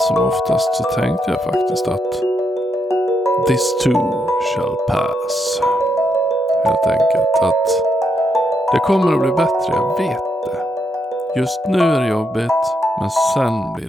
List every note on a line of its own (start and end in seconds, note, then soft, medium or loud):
0.00 0.15 A#4 medium
0.00 0.26 E5 soft
0.00 0.14 B5 medium
0.16 0.82 A#4 medium
0.16 0.81 C#6 medium
0.33 0.60 F#5 soft
0.49 0.77 E5 soft
0.67 0.84 F#5 soft
0.84 1.51 B4 medium
0.84 1.50 D6 medium
1.01 1.29 D5 soft
1.19 1.46 F#5 soft
1.35 1.53 D5 soft
1.53 2.21 F#4 medium
1.53 2.87 F#5 medium
1.71 1.98 B4 soft
1.88 2.15 D5 soft
2.05 2.32 B4 soft
2.22 2.89 F#4 soft
2.39 2.66 D5 soft
2.57 2.84 B4 soft
2.74 2.91 D5 soft
2.91 3.58 F#4 soft
2.91 3.24 F#5 medium
3.08 3.36 A#4 soft
3.26 3.53 C#5 soft
3.26 3.92 B5 medium
3.43 3.60 A#4 soft
3.60 3.76 B4 soft
3.77 4.04 B4 soft
3.95 4.22 D5 soft
3.95 4.27 A5 medium
4.12 4.27 B4 soft
4.28 4.61 B4 soft
4.28 4.93 B5 medium
4.46 4.73 D5 soft
4.62 4.89 B4 soft
4.79 5.06 D5 soft
4.96 5.12 B4 soft
4.96 5.61 C#6 medium
5.13 5.40 B4 soft
5.30 5.57 D5 soft
5.47 5.62 B4 soft
5.62 6.30 B4 medium
5.62 6.61 B5 medium
5.81 6.08 C#5 soft
5.97 6.25 E5 soft
6.15 6.42 C#5 soft
6.31 6.99 B4 soft
6.49 6.76 E5 soft
6.66 6.93 C#5 soft
6.66 6.99 A5 medium
6.83 6.99 E5 soft
7.00 7.66 B4 medium
7.00 7.33 E5 medium
7.17 7.44 C#5 soft
7.34 7.61 E5 medium
7.34 7.99 A#5 medium
7.50 7.68 C#5 soft
7.68 8.33 A#4 medium
7.85 8.12 E5 soft
8.02 8.29 F#5 soft
8.02 8.34 G5 medium
8.18 8.35 E5 soft
8.35 9.01 B4 medium
8.35 8.68 A5 medium
8.52 8.80 D5 soft
8.68 8.96 F#5 soft
8.68 9.02 B5 medium
8.85 9.03 D5 soft
9.02 9.70 F#4 soft
9.02 9.36 C#6 medium
9.21 9.48 C#5 soft
9.37 9.65 E5 soft
9.37 9.71 A#5 medium
9.55 9.72 F#5 soft
9.73 10.42 B4 soft
9.73 11.07 B5 medium
9.90 10.18 D5 soft
10.08 10.35 F#5 soft
10.25 10.52 D5 soft
10.43 11.10 B4 soft
10.60 10.87 F#5 soft
10.77 11.04 D5 soft
10.94 11.21 F#5 soft
11.11 11.78 B4 soft
11.30 11.56 D5 soft
11.47 11.73 F#5 soft
11.64 11.80 D5 soft
11.80 12.46 E4 medium
11.80 12.46 E5 soft
11.80 12.46 C#6 medium
12.49 13.13 E5 soft
12.49 13.13 G5 soft
12.49 12.81 B5 medium
12.83 13.15 A5 medium
13.16 13.77 E5 soft
13.16 13.77 G5 soft
13.16 13.77 B5 medium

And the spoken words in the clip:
som oftast så tänkte jag faktiskt att This too shall pass. Helt enkelt att det kommer att bli bättre, jag vet det. Just nu är det jobbigt, men sen blir